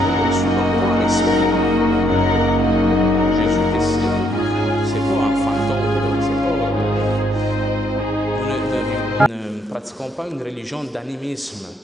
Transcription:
Already playing: F#1 F#2 F#3 A#3 D#4 A#4 F#5
0.20 A#3
0.44 A#3 D#4 F#4 D#5
0.73 A#3
0.97 F#3 D#4 A#4 F#5
1.27 A#4
1.52 A#3 D#4 F#4 D#5
1.81 A#4
2.06 F#2 F#3 A#4 F#5
2.35 A#3
2.62 A#3 D#4 F#4 D#5
2.92 A#3
3.17 F#3 D#4 A#4 F#5
3.46 A#4
3.73 A#3 D#4 F#4 D#5
4.04 A#4
4.31 G#1 G#2 C#4 F4 G#4 G#5
4.63 C#4
4.92 C#4 F4 F5
5.22 C#4
5.52 F4 G#4 G#5
5.83 G#4
6.13 C#4 F4 F5
6.43 C#5
6.73 G#2 C4 D#4 G#4 C5
7.04 C4
7.35 C4 D#4 C5 D#5
7.66 C4
7.96 D#4 G#4 C5
8.27 G#4
8.59 C4 D#4 C5 D#5
8.90 C5
9.19 C#2 C#3 G#3 F4 G#4 F5 G#5

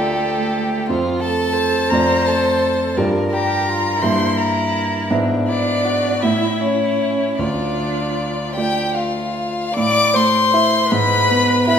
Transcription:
Already playing: D2 A3 F4 G4 A4 D5
0.89 F2 A3 F4 C5
1.20 A4 A5
1.53 C5
1.89 F2 A3 F4 A#4 D5 A#5
2.25 A4 A5
2.97 G2 G3 F4 A#4 D5
3.32 G4 A#4 A#5
3.69 F4
4.01 G2 A#3 E4 C5 E5 C6
4.37 A#4 A#5
5.10 G#2 B3 D4 E4 E5
5.46 D4 E4 D5
5.85 F#4
6.20 A2 A3 E4 E5
6.60 C#4 C#5
7.39 D2 D4 F4 D5
8.55 A3 F4 G4 D5 G5
8.94 F4 F5
9.74 A2 D5 D6
10.14 A3 C5 C6
10.54 E4 E5
10.88 G#2 B4 B5
11.30 B3
11.67 E4 B4 E5 B5

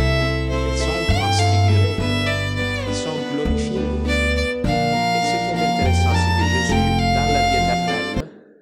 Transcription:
Already playing: C2 C3 G3 C4 E4 A4 E5
0.21 C4 E4 A4
0.49 G3 C4 A4 C5
0.53 E4
0.80 C4 E4 A4 E5
1.08 G2 G5
1.38 C4 E4 A4 F5
1.67 G3 C4 E4 A4 E5
1.98 G1 G2 D3 G3 B3 D4 B4 E5
2.27 D5
2.56 B3 D4 B4 D5
2.60 G3
2.85 G3 B3 D4 B4
3.16 G3 B3 D4 B4
3.45 D2
3.76 G3 B3 D4 B4
4.04 G3 B3 D4 B4
4.08 D5
4.37 D5
4.64 A#1 A#2 D3 F3 A#3 D4 A#4 F5
4.93 F3 A#3 D4 A#4
5.22 F3 A#3 D4 A#4
5.52 F3 A#3 D4 A#4 F5
5.82 F2 G5
6.10 F3 A#3 D4 A#4
6.14 A5
6.40 F3 A#3 D4 A#4 A#5
6.69 F1 F3 C4 F4 A4 G5
6.99 F5
7.27 C4 F4 A4
7.58 F3 C4 F4 A4
7.88 C4 F4 A4 D5
8.16 C2 C5

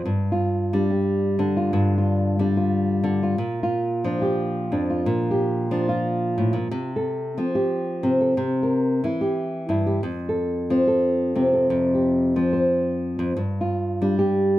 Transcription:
0.05 G2
0.32 F4
0.73 G3 D4
0.90 G4
1.39 D3 D4
1.57 F4
1.73 G2
1.98 F4
2.39 G3 D4
2.57 F4
3.04 D3 D4
3.23 F4
3.38 A#2
3.63 F4
4.04 F3 D4
4.22 G4
4.72 F2 D4
4.90 F4
5.06 A#2
5.31 G4
5.71 F3 D4
5.89 F4
6.38 A2
6.53 A#2
6.71 C3
6.96 A4
7.38 F3 C4
7.55 G4
8.03 C3 C4
8.21 A4
8.37 C3
8.63 A#4
9.04 E3 E4
9.21 G4
9.69 G2 E4
9.86 G4
10.03 F2
10.29 A4
10.70 F3 C4
10.88 A4
11.36 C3 C4
11.53 A4
11.70 F2
11.94 G4
12.36 F3 C4
12.53 C5
13.19 F2
13.37 G2
13.61 F4
14.02 G3 D4
14.19 G4

